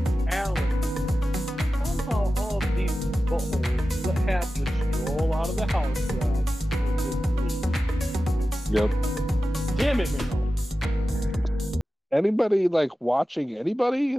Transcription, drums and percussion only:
0.06 kick, closed hi-hat, shaker
0.19 shaker
0.31 open hi-hat, shaker
0.45 closed hi-hat, shaker
0.57 kick, clap, closed hi-hat, shaker
0.70 cross-stick, shaker
0.83 open hi-hat, shaker
0.96 cross-stick, closed hi-hat, shaker
1.08 kick, closed hi-hat, shaker
1.22 shaker
1.34 open hi-hat, shaker
1.47 closed hi-hat, shaker
1.59 kick, clap, closed hi-hat, shaker
1.74 shaker
1.85 open hi-hat, shaker
1.99 cross-stick, closed hi-hat, shaker
2.11 kick, closed hi-hat, shaker
2.25 shaker
2.36 open hi-hat, shaker
2.50 closed hi-hat, shaker
2.62 kick, clap, closed hi-hat, shaker
2.77 shaker
2.88 open hi-hat, shaker
3.02 closed hi-hat, shaker
3.14 kick, closed hi-hat, shaker
3.28 shaker
3.39 open hi-hat, shaker
3.53 closed hi-hat, shaker
3.64 kick, clap, closed hi-hat, shaker
3.78 cross-stick, shaker
3.91 open hi-hat, shaker
4.04 closed hi-hat, shaker
4.16 kick, closed hi-hat, shaker
4.30 shaker
4.42 open hi-hat, shaker
4.55 closed hi-hat, shaker
4.67 kick, clap, closed hi-hat, shaker
4.81 cross-stick, shaker
4.93 open hi-hat, shaker
5.07 cross-stick, closed hi-hat, shaker
5.19 kick, closed hi-hat, shaker
5.32 shaker
5.44 open hi-hat, shaker
5.58 closed hi-hat, shaker
5.70 kick, clap, closed hi-hat, shaker
5.84 shaker
5.95 open hi-hat, shaker
6.09 cross-stick, closed hi-hat, shaker
6.21 kick, closed hi-hat, shaker
6.34 shaker
6.47 open hi-hat, shaker
6.61 closed hi-hat, shaker
6.72 kick, clap, closed hi-hat, shaker
6.86 shaker
6.98 open hi-hat, shaker
7.12 closed hi-hat, shaker
7.24 kick, closed hi-hat, shaker
7.38 shaker
7.49 open hi-hat, shaker
7.63 closed hi-hat, shaker
7.75 kick, clap, closed hi-hat, shaker
7.89 cross-stick, shaker
8.01 open hi-hat, shaker
8.14 closed hi-hat, shaker
8.26 kick, closed hi-hat, shaker
8.41 shaker
8.52 open hi-hat, shaker
8.66 closed hi-hat, shaker
8.77 kick, clap, closed hi-hat, shaker
8.91 cross-stick, shaker
9.03 open hi-hat, shaker
9.17 cross-stick, closed hi-hat, shaker
9.29 kick, closed hi-hat, shaker
9.43 shaker
9.55 open hi-hat, shaker
9.68 closed hi-hat, shaker
9.80 kick, snare, clap, closed hi-hat, shaker
9.93 shaker
10.05 open hi-hat, shaker
10.20 snare, closed hi-hat, shaker
10.32 kick, closed hi-hat
10.57 open hi-hat
10.71 closed hi-hat
10.82 kick, clap, closed hi-hat
11.08 kick, open hi-hat
11.22 closed hi-hat
11.34 kick, closed hi-hat
11.60 open hi-hat
11.73 closed hi-hat

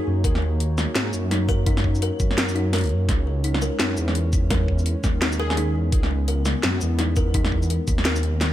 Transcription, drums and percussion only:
0.24 kick, closed hi-hat
0.35 snare
0.60 closed hi-hat
0.78 snare, shaker
0.95 snare, closed hi-hat
1.13 shaker
1.31 snare, closed hi-hat
1.49 kick, shaker
1.66 kick, closed hi-hat
1.77 snare
1.84 kick
1.95 shaker
2.02 closed hi-hat
2.20 kick, shaker
2.31 snare
2.38 snare, closed hi-hat
2.49 shaker
2.56 closed hi-hat
2.73 snare, closed hi-hat
2.76 closed hi-hat
2.78 closed hi-hat
2.81 closed hi-hat
2.84 closed hi-hat
2.86 closed hi-hat
2.87 closed hi-hat
2.89 closed hi-hat
3.09 kick, snare, closed hi-hat
3.44 closed hi-hat
3.54 snare
3.62 shaker
3.80 snare, closed hi-hat
3.97 shaker
4.08 snare
4.15 closed hi-hat
4.33 kick, shaker
4.50 kick, snare, closed hi-hat
4.68 kick
4.79 shaker
4.86 closed hi-hat
5.04 kick, snare, shaker
5.22 snare, closed hi-hat
5.32 shaker
5.50 snare
5.57 closed hi-hat
5.92 kick, closed hi-hat
6.03 snare
6.28 closed hi-hat
6.46 snare, shaker
6.63 snare, closed hi-hat
6.81 shaker
6.99 snare, closed hi-hat
7.16 kick, shaker
7.34 kick, closed hi-hat
7.45 snare
7.52 kick
7.63 shaker
7.70 closed hi-hat
7.88 kick, closed hi-hat, shaker
7.98 snare
8.05 snare, closed hi-hat
8.16 shaker
8.23 closed hi-hat
8.41 snare, closed hi-hat

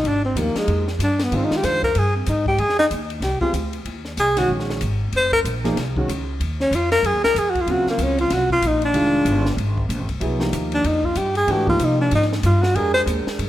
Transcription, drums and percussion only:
0.05 ride
0.37 hi-hat pedal, ride
0.56 snare, ride
0.68 ride
0.88 snare
1.00 hi-hat pedal, ride
1.19 snare, ride
1.32 ride
1.51 snare
1.63 snare, hi-hat pedal, ride
1.83 kick
1.95 ride
2.26 hi-hat pedal, ride
2.46 kick
2.58 ride
2.70 snare
2.80 snare
2.91 hi-hat pedal, ride
3.10 ride
3.22 snare, ride
3.41 kick
3.54 hi-hat pedal, ride
3.73 ride
3.86 ride
4.05 snare
4.17 hi-hat pedal, ride
4.37 snare, ride
4.60 snare
4.70 snare
4.81 hi-hat pedal, ride
5.13 ride
5.32 kick
5.45 hi-hat pedal, ride
5.65 snare, ride
5.77 snare, ride
5.96 kick
6.09 hi-hat pedal, ride
6.41 ride
6.60 snare
6.73 hi-hat pedal, ride
6.92 snare, ride
7.04 ride
7.24 snare
7.36 hi-hat pedal, ride
7.55 kick, ride
7.67 ride
7.87 snare
7.99 hi-hat pedal, ride
8.18 ride
8.30 snare, ride
8.50 kick
8.62 hi-hat pedal, ride
8.82 ride
8.94 ride
9.26 hi-hat pedal, ride
9.46 snare
9.58 ride
9.77 kick
9.90 hi-hat pedal, ride
10.09 kick, ride
10.21 ride
10.40 snare
10.53 hi-hat pedal, ride
10.72 ride
10.84 ride
11.04 kick
11.15 hi-hat pedal, ride
11.35 ride
11.48 ride
11.67 kick
11.79 hi-hat pedal, ride
12.11 ride
12.22 snare
12.33 snare
12.43 hi-hat pedal, ride
12.63 snare
12.75 ride
12.95 snare
13.07 hi-hat pedal, ride
13.27 snare
13.39 ride

